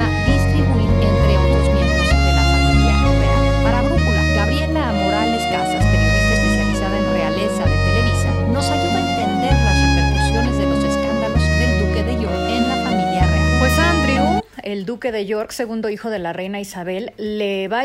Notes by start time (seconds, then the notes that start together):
Already playing: F#1 D#3 B3 D#4 G#4
0.00 D#5
0.27 F#1 F#2 F3 F4 A#4
0.58 F3
0.88 F#1 A#3 C#5
1.19 C#2 F3
1.50 C#4
1.81 A#3 D#5
2.11 C#2 C#3 C#4 G#4 F5
2.42 F3
2.73 C#2 G#3 D#6
3.03 G#1 F3 C#5 C#6
3.35 C#4
3.66 G#3
3.96 D#2 D#3 D#4 F#4 D#5
4.28 F#3
4.89 F#3 F5
5.20 A#3
5.50 F#3 F#5
5.80 G#1 G#2 G#3 B4 D#5
6.12 F#3
6.43 D#4
6.74 F#3 C#5
7.04 B3
7.35 F#3
7.65 F#1 F#2 F3 C#4 A#4 D#5
7.97 F3
8.28 C#4
8.57 F3 F5
8.90 A#3
9.20 F3 F#5
9.50 C#2 C#3 G#3 G#5
9.82 F3
10.13 C#4 G#5
10.43 F3 C#5
10.74 G#3
11.05 F3
11.35 D#2 D#3 F#3 D#4 F#4 D#5
11.67 F#3
12.28 F#3 F5
12.59 A#3
12.89 F#3 F#5
13.20 D#2 D#3 G#3 B3 D#4 D#5
13.52 B3
13.82 G#4
14.13 B3 F#5